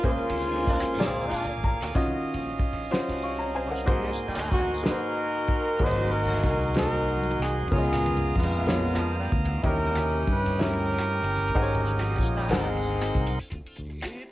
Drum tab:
HH |xxxxxx|xxxxxx|xxxxxx|xxxxxx|
SD |---o--|---o--|---o--|---o--|
BD |o-o--o|o-o---|o-o--o|o-o---|

HH |xxxxxx|xxxxxx|xxxxxx|
SD |--oo--|---o--|---o--|
BD |o-o--o|o-o---|o-o--o|